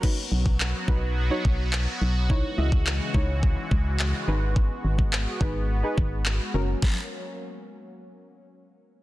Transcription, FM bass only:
X:1
M:4/4
L:1/8
Q:1/4=106
K:B
V:1 name="FM bass" clef=bass
z B,,,2 B,,,2 B,,,2 B,,,- | B,,, C,,2 C,,2 C,,2 G,,,- | G,,, G,,,2 G,,,2 G,,,2 F,,, | z8 |]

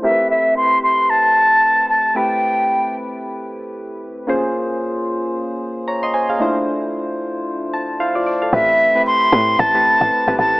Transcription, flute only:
X:1
M:4/4
L:1/8
Q:"Swing 16ths" 1/4=113
K:Am
V:1 name="Flute"
e e c' c' a3 a | g3 z4 z | z8 | z8 |
e2 c'2 a3 a |]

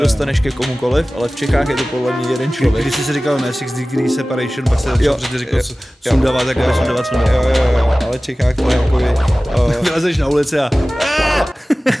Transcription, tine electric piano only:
X:1
M:4/4
L:1/16
Q:"Swing 16ths" 1/4=104
K:Fdor
V:1 name="Tine electric piano"
z8 z2 [CEFA] z4 z | z8 z3 [CEFA] z4 | z8 z2 [CEGB] z4 z | z8 z3 [CEGB] z4 |
z8 z2 [CEFA] z4 z |]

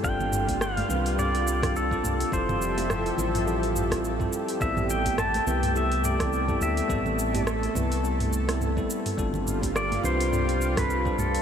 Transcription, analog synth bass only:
X:1
M:4/4
L:1/8
Q:"Swing 16ths" 1/4=105
K:Am
V:1 name="Analog synth bass" clef=bass
G,,,3 C,,4 C,, | F,,,3 A,,,4 z | A,,,3 C,,4 D,, | A,,,3 C,,4 z |
G,,,3 C,,4 C,, |]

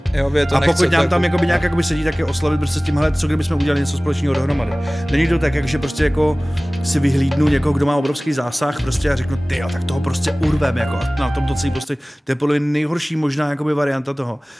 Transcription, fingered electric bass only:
X:1
M:4/4
L:1/16
Q:"Swing 16ths" 1/4=81
K:Fm
V:1 name="Fingered electric bass" clef=bass
F,,,3 F,,6- F,, A,,, F,,,4- F,,, | F,,,3 F,,8 C,,3 F,,, z | F,,,3 F,,6- F,, z4 z B,,, | F,,,3 F,,8 C,,3 F,,, z |]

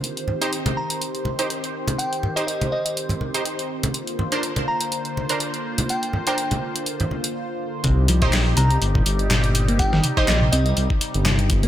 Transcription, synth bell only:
X:1
M:4/4
L:1/16
Q:"Swing 16ths" 1/4=123
K:Cm
V:1 name="Synth bell"
z6 b z8 z | g z2 e e z e e z8 | z6 b z8 z | g z2 g4 z8 z |
z6 b z8 z | g z2 e e z e e z8 |]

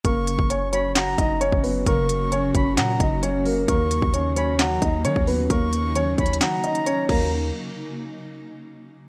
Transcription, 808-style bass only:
X:1
M:4/4
L:1/16
Q:1/4=132
K:Ebm
V:1 name="808-style bass" clef=bass
G,,,3 G,,,6- G,,, G,,,3 G,,,3 | G,,,6 G,,,2 B,,2 G,,,6 | E,,3 E,,6- E,, E,,2 E, E,,3 | E,,6 E,,2 z6 E,,2- |
E,,2 z12 z2 |]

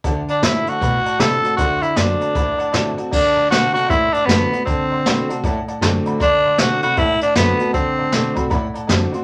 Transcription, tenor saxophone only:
X:1
M:4/4
L:1/8
Q:"Swing" 1/4=156
K:Dmix
V:1 name="Tenor saxophone"
z D E F3 A2 | F E D4- D z | D2 F F E D B,2 | C4 z4 |
D2 F F E D B,2 | C4 z4 |]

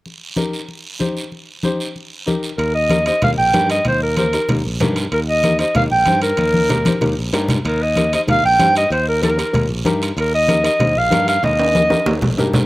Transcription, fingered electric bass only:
X:1
M:4/4
L:1/8
Q:1/4=190
K:Eb
V:1 name="Fingered electric bass" clef=bass
z8 | z8 | E,,4 E,, B,,, G,,2 | E,,4 E,, B,,, G,,2 |
E,,4 E,, B,,, G,,2 | E,,4 E,, B,,, G,,2 | E,,4 E,, B,,, G,,2 | E,,4 E,, B,,, G,,2 |
E,,4 E,, B,,, G,,2 | E,,4 E,, B,,, G,,2 |]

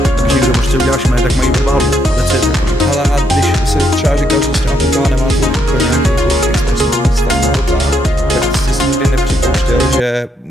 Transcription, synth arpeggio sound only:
X:1
M:4/4
L:1/16
Q:1/4=120
K:Dblyd
V:1 name="Synth arpeggio sound"
F z A F z A F z A F z c' c z A A | E z F E z F E z F E z F E z F E | z A E z A E z A E z A E z A E z | A F z A F z A F z A F z A F z A |
F z A F z A F z A F z c F z A c' |]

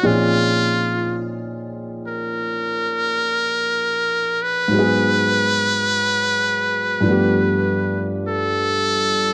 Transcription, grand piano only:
X:1
M:4/4
L:1/16
Q:"Swing" 1/4=51
K:Abmix
V:1 name="Grand piano"
^d z12 z3 | z16 |]
V:2 name="Grand piano"
[B,,F,CDEA]16 | [A,,G,A,_CA]8 [=G,,F,=A,=B,=G]8 |]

